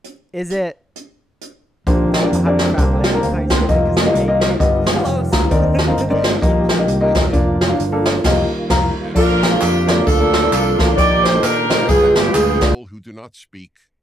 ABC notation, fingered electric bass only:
X:1
M:4/4
L:1/8
Q:"Swing" 1/4=132
K:Bb
V:1 name="Fingered electric bass" clef=bass
z8 | B,,,2 F,,2 C,,2 D,,2 | F,,,2 C,,2 G,,,2 F,,, D,, | E,,2 G,,,2 B,,,2 C,, =E,,, |
F,,,2 G,,,2 F,,, z F,,, z | B,,,2 F,,2 D,,2 C,, A,,, | B,,,2 B,,2 G,,,2 D,,2 |]